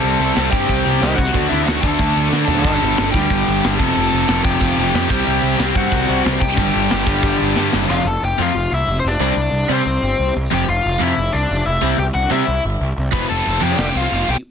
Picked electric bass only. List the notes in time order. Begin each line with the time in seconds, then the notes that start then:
0.04 C2
0.19 C2
0.37 C2
0.53 G2
0.70 C2
0.86 C2
1.02 C2
1.18 C2
1.35 D2
1.51 D2
1.68 D2
1.84 D2
2.00 D2
2.16 D2
2.32 D3
2.49 D2
2.65 G1
2.83 G1
2.98 G1
3.14 D2
3.31 G1
3.48 G1
3.65 G1
3.80 F1
3.97 F1
4.12 F1
4.28 F1
4.45 F1
4.61 F1
4.78 F1
4.94 F2
5.10 C2
5.27 C2
5.43 C2
5.59 C2
5.76 G2
5.92 C2
6.09 C2
6.26 C2
6.42 C2
6.57 G1
6.75 G1
6.92 G1
7.07 G1
7.23 G1
7.42 G1
7.57 G2
7.73 F#1
7.88 F1
8.05 F1
8.22 F1
8.39 F2
8.55 F1
8.72 C2
8.88 F1
9.04 F1
9.19 C2
9.36 C2
9.52 C2
9.69 C3
9.86 C2
10.02 G1
10.19 C2
10.36 C2
10.52 F1
10.68 F1
10.85 F1
11.01 F2
11.18 F1
11.34 C2
11.51 F1
11.66 F1
11.82 C2
11.98 C2
12.15 C2
12.31 C3
12.48 C2
12.65 G1
12.81 C2
12.98 C2
13.13 F1
13.30 F1
13.47 F1
13.62 F2
13.79 F1
13.95 C2
14.12 F1
14.28 B1